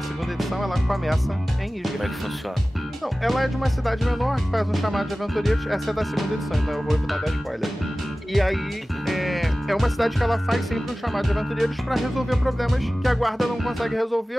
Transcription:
0.00 0.15 D2 loud
0.00 closed hi-hat medium
0.00 cabasa medium
0.22 0.69 B1 loud
0.22 cabasa soft
0.40 snare loud
0.40 closed hi-hat medium
0.40 cabasa soft
0.76 1.31 B1 medium
0.76 kick loud
0.76 closed hi-hat medium
0.76 cabasa medium
0.94 cabasa medium
1.12 kick loud
1.12 closed hi-hat medium
1.12 cabasa soft
1.31 1.44 F#2 loud
1.48 1.62 B1 loud
1.48 kick medium
1.48 closed hi-hat medium
1.48 cabasa medium
1.67 cabasa medium
1.84 snare loud
1.84 closed hi-hat medium
1.84 cabasa soft
2.03 2.16 D2 loud
2.20 2.34 D2 medium
2.20 closed hi-hat medium
2.20 cabasa medium
2.40 cabasa medium
2.56 muted slap bass stroke soft
2.56 kick loud
2.56 closed hi-hat loud
2.56 cabasa medium
2.75 2.88 D2 loud
2.93 closed hi-hat medium
2.93 cabasa medium
3.11 3.58 B1 loud
3.11 cabasa medium
3.29 snare loud
3.29 closed hi-hat loud
3.29 cabasa soft
3.65 3.92 B1 medium
3.65 kick loud
3.65 closed hi-hat medium
3.65 cabasa medium
3.84 cabasa medium
4.01 4.15 D2 loud
4.01 kick loud
4.01 closed hi-hat medium
4.01 cabasa soft
4.20 4.33 B1 medium
4.37 4.84 F#2 medium
4.37 kick medium
4.37 closed hi-hat medium
4.37 cabasa medium
4.57 cabasa medium
4.74 snare loud
4.74 closed hi-hat medium
4.74 cabasa medium
4.93 5.05 D2 medium
5.09 closed hi-hat medium
5.09 cabasa medium
5.28 5.41 D2 medium
5.28 cabasa medium
5.45 5.93 D2 loud
5.45 kick loud
5.45 closed hi-hat loud
5.45 cabasa soft
5.81 closed hi-hat medium
5.81 cabasa medium
6.00 6.47 D2 loud
6.00 cabasa medium
6.17 snare loud
6.17 closed hi-hat medium
6.17 cabasa soft
6.54 7.09 D2 loud
6.54 kick loud
6.54 closed hi-hat medium
6.54 cabasa medium
6.73 cabasa medium
6.90 kick loud
6.90 closed hi-hat loud
6.90 cabasa soft
7.09 7.22 F#2 loud
7.26 7.40 D2 loud
7.26 kick medium
7.26 closed hi-hat medium
7.26 cabasa medium
7.45 cabasa medium
7.63 snare loud
7.63 closed hi-hat medium
7.63 cabasa soft
7.81 7.94 D2 loud
7.98 8.13 D2 medium
7.98 closed hi-hat medium
7.98 cabasa medium
8.17 cabasa medium
8.35 muted slap bass stroke soft
8.35 kick loud
8.35 closed hi-hat medium
8.35 cabasa soft
8.53 8.66 D2 loud
8.70 closed hi-hat medium
8.70 cabasa medium
8.89 9.36 D2 loud
8.89 cabasa medium
9.07 snare loud
9.07 closed hi-hat loud
9.07 cabasa soft
9.43 9.70 D2 loud
9.43 kick loud
9.43 closed hi-hat medium
9.43 cabasa medium
9.62 cabasa medium
9.79 9.93 D2 loud
9.79 kick loud
9.79 closed hi-hat medium
9.79 cabasa soft
9.98 10.11 D2 medium
10.15 10.63 F#2 medium
10.15 kick medium
10.15 closed hi-hat medium
10.15 cabasa medium
10.34 cabasa medium
10.51 snare loud
10.51 closed hi-hat medium
10.51 cabasa soft
10.70 10.83 D2 medium
10.88 closed hi-hat medium
10.88 cabasa medium
11.07 11.19 D2 medium
11.07 cabasa medium
11.24 11.71 D2 loud
11.24 kick loud
11.24 closed hi-hat medium
11.24 cabasa soft
11.60 closed hi-hat medium
11.60 cabasa medium
11.79 12.25 B1 loud
11.79 cabasa medium
11.96 snare loud
11.96 closed hi-hat medium
11.96 cabasa soft
12.32 12.87 B1 loud
12.32 kick loud
12.32 closed hi-hat medium
12.32 cabasa medium
12.51 cabasa medium
12.68 kick loud
12.68 closed hi-hat medium
12.68 cabasa soft
12.87 13.00 F#2 loud
13.04 13.19 B1 loud
13.04 kick medium
13.04 closed hi-hat medium
13.04 cabasa medium
13.24 cabasa medium
13.40 snare loud
13.40 closed hi-hat medium
13.40 cabasa soft
13.59 13.72 D2 loud
13.76 13.91 D2 medium
13.76 closed hi-hat medium
13.76 cabasa medium

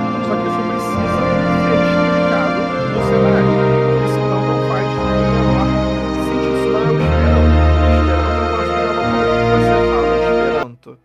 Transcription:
0.00 0.89 A#1 medium
0.00 2.57 A#2 medium
0.00 0.15 C4 medium
0.00 2.91 C4 medium
0.00 0.30 D4 soft
0.00 0.96 D4 medium
0.00 2.62 D4 soft
0.00 2.91 D4 medium
0.00 0.42 F4 medium
0.00 0.90 F4 medium
0.00 0.96 F4 medium
0.00 2.66 F4 soft
0.00 0.15 C5 medium
0.00 2.92 C5 medium
0.00 3.93 F5 medium
0.00 2.92 D6 medium
0.15 0.42 A#3 medium
0.15 0.57 C5 medium
0.42 0.68 F3 medium
0.42 0.84 F4 soft
0.68 0.94 A#3 medium
0.68 1.10 C5 soft
0.94 1.79 F1 medium
0.94 1.79 F2 medium
0.94 1.36 F2 medium
0.94 1.18 C4 medium
0.94 2.70 A#4 medium
0.94 2.69 D5 loud
0.94 2.71 D5 medium
1.21 1.46 D4 medium
1.21 1.61 C5 medium
1.46 1.71 C4 medium
1.46 1.86 F4 soft
1.72 1.96 A#3 medium
1.72 2.11 C5 soft
1.96 2.21 F3 medium
1.96 2.36 D4 soft
2.22 2.46 A#3 medium
2.22 2.61 C5 soft
2.46 2.71 C4 medium
2.46 2.87 F4 soft
2.70 2.96 D4 medium
2.70 2.99 A4 medium
2.70 2.98 C5 medium
2.70 2.95 C5 medium
2.70 2.97 C5 soft
2.78 6.68 C3 medium
2.82 6.72 D#4 medium
2.87 6.77 D#5 medium
2.95 3.80 C2 medium
2.95 4.94 C2 medium
2.95 3.80 C3 medium
2.95 3.20 D#3 medium
2.95 6.84 C4 medium
2.95 6.84 D#4 medium
2.95 3.71 D#4 medium
2.95 3.99 G4 medium
2.95 3.95 A#4 medium
2.95 4.00 A#4 medium
2.95 6.69 C5 medium
2.95 6.70 D#6 medium
3.21 3.47 G#3 medium
3.21 3.62 D#5 soft
3.46 3.71 C4 medium
3.46 3.87 D#4 medium
3.72 3.97 D#4 medium
3.72 4.12 D#5 medium
3.96 4.22 C4 medium
3.96 4.37 D#4 medium
3.96 5.71 D#4 medium
3.96 5.99 G#4 medium
3.96 5.72 G#4 medium
3.96 6.99 D#5 medium
4.22 4.47 G#3 medium
4.22 4.62 D#5 soft
4.47 4.73 D#3 medium
4.47 4.87 D#4 medium
4.72 4.97 G#3 medium
4.72 5.12 D#5 medium
4.97 6.96 C2 medium
4.97 5.82 C2 medium
4.97 5.82 C3 medium
4.97 5.21 C4 medium
5.22 5.63 D#4 medium
5.22 5.49 D#4 medium
5.48 5.89 C3 medium
5.48 5.74 C4 medium
5.74 6.00 G#3 medium
5.74 6.14 D#5 medium
5.98 6.25 D#3 medium
5.98 6.40 D#4 medium
5.98 7.01 G4 medium
5.98 7.00 A#4 medium
5.98 7.01 A#4 medium
6.25 6.51 G#3 medium
6.25 6.65 D#5 soft
6.50 6.76 C4 medium
6.50 6.91 D#4 medium
6.75 7.01 D#4 medium
6.75 7.00 D#5 medium
6.83 10.63 D#3 medium
6.87 10.63 D#4 medium
6.91 10.63 F4 medium
6.96 8.98 D#2 medium
6.96 9.04 C5 medium
6.96 10.63 D#5 medium
7.00 7.85 D#2 medium
7.00 7.24 F3 medium
7.00 10.63 A#3 medium
7.00 7.51 D#4 medium
7.00 10.63 F4 medium
7.00 9.04 A4 medium
7.00 8.99 C5 medium
7.00 10.63 D#5 medium
7.00 10.63 F5 medium
7.00 10.63 D#6 medium
7.25 7.52 A#3 medium
7.25 7.66 D#5 medium
7.51 7.77 D#4 medium
7.51 7.91 F4 medium
7.77 8.02 F4 medium
7.77 8.17 D#5 medium
8.02 8.42 D#4 medium
8.02 8.27 D#4 medium
8.28 8.53 A#3 medium
8.28 8.68 D#5 medium
8.52 8.78 F3 medium
8.52 8.92 F4 soft
8.76 9.04 A#3 medium
8.76 9.17 D#5 medium
9.01 9.86 A#1 medium
9.01 9.42 A#2 medium
9.01 9.86 A#2 medium
9.01 9.27 D#4 medium
9.01 10.51 F4 loud
9.01 10.49 A#4 medium
9.01 10.52 A#4 medium
9.26 9.53 F4 medium
9.26 9.66 D#5 medium
9.52 9.78 D#4 medium
9.52 9.92 F4 medium
9.76 10.03 A#3 medium
9.76 10.16 D#5 medium
10.01 10.28 F3 medium
10.01 10.41 D#4 medium
10.25 10.53 A#3 medium
10.25 10.63 D#5 medium
10.50 10.63 F4 medium
10.50 10.63 A4 medium
10.55 10.63 D#4 medium

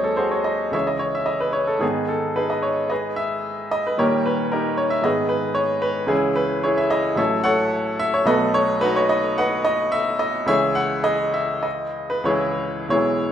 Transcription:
0.00 0.69 D#2 soft
0.00 0.69 F#3 soft
0.00 0.70 G#3 soft
0.00 0.70 C4 soft
0.00 0.17 G#4 medium
0.00 0.18 A4 medium
0.00 0.17 C5 medium
0.00 0.31 C#5 medium
0.00 0.44 D#5 medium
0.17 0.31 F#4 medium
0.17 0.31 G#4 medium
0.17 0.31 C5 medium
0.31 0.46 C#5 medium
0.44 0.73 D#5 medium
0.71 1.77 C#2 soft
0.71 1.78 E3 soft
0.71 1.78 G#3 soft
0.71 1.79 C#4 soft
0.71 0.87 G#4 medium
0.71 0.87 C#5 medium
0.71 0.87 E5 medium
0.87 1.01 D#5 medium
0.99 1.13 C#5 medium
1.15 1.28 E5 medium
1.26 1.40 D#5 medium
1.40 1.54 B4 medium
1.53 1.67 C#5 medium
1.67 1.82 A4 medium
1.79 3.95 G#2 soft
1.79 3.96 D#3 soft
1.79 3.96 G#3 soft
1.79 2.07 B3 medium
1.79 2.07 D#4 medium
1.79 2.09 G#4 medium
2.08 2.36 A4 medium
2.36 2.49 D#4 medium
2.36 2.50 G#4 medium
2.36 2.50 B4 medium
2.50 2.63 D#5 medium
2.63 2.90 C#5 medium
2.90 3.16 G#4 medium
2.90 3.16 B4 medium
2.90 3.17 D#5 medium
3.16 3.73 E5 medium
3.71 3.86 D#5 medium
3.87 4.01 B4 medium
3.97 5.01 A#2 medium
3.97 5.01 D#3 soft
3.97 5.01 G3 soft
3.97 5.02 A#3 soft
3.97 4.25 G4 medium
3.97 4.25 A#4 medium
3.97 4.27 C#5 medium
4.26 4.53 B4 medium
4.52 4.78 D#4 medium
4.52 4.78 G4 medium
4.52 4.79 A#4 medium
4.77 4.92 C#5 medium
4.90 5.04 E5 medium
5.02 6.06 G#2 soft
5.02 6.07 D#3 soft
5.02 6.07 G#3 soft
5.02 6.08 B3 soft
5.02 5.29 G#4 medium
5.02 5.27 B4 medium
5.02 5.30 D#5 medium
5.29 5.56 B4 medium
5.55 5.83 C#5 medium
5.82 6.10 B4 medium
6.06 7.13 C#2 medium
6.06 7.14 E3 medium
6.06 7.14 G#3 soft
6.06 6.35 C#4 medium
6.06 6.35 E4 medium
6.06 6.37 G#4 medium
6.36 6.64 B4 medium
6.63 6.78 E4 medium
6.63 6.78 G#4 medium
6.63 6.78 C#5 medium
6.78 6.91 E5 medium
6.90 7.18 D#5 medium
7.15 8.24 A1 medium
7.15 8.24 F#3 soft
7.15 8.25 A3 soft
7.15 8.26 E4 soft
7.15 7.43 A4 medium
7.15 7.43 C#5 medium
7.15 7.45 E5 medium
7.44 7.97 A4 medium
7.44 7.97 C#5 medium
7.44 8.00 F#5 medium
7.99 8.14 E5 loud
8.14 8.29 C#5 medium
8.25 10.44 B1 medium
8.25 10.44 F#3 medium
8.25 10.44 A3 soft
8.25 10.45 B3 soft
8.25 8.54 A4 medium
8.25 8.54 B4 medium
8.25 8.56 D#5 loud
8.54 8.83 C#5 medium
8.81 8.96 D#4 medium
8.81 8.96 F#4 medium
8.81 8.97 B4 medium
8.96 9.11 C#5 medium
9.09 9.38 D#5 medium
9.38 9.65 B4 medium
9.38 9.63 D#5 medium
9.38 9.66 F#5 medium
9.65 9.93 D#5 medium
9.92 10.21 E5 medium
10.19 10.49 D#5 medium
10.46 12.21 C#2 medium
10.46 12.22 E3 soft
10.46 12.22 G#3 soft
10.46 10.75 G#4 medium
10.46 10.75 C#5 medium
10.46 10.77 E5 loud
10.75 11.05 F#5 medium
11.04 11.32 G#4 medium
11.04 11.34 D#5 medium
11.34 11.64 E5 medium
11.63 12.10 D#5 medium
12.10 12.27 B4 medium
12.24 12.88 C#2 medium
12.24 12.88 E3 soft
12.24 12.89 G#3 soft
12.24 12.88 E4 medium
12.24 12.88 G#4 medium
12.24 12.89 C#5 medium
12.89 13.31 B1 soft
12.89 13.31 E3 soft
12.89 13.31 G#3 soft
12.89 13.31 B3 soft
12.89 13.31 E4 medium
12.89 13.31 G#4 medium
12.89 13.31 C#5 medium

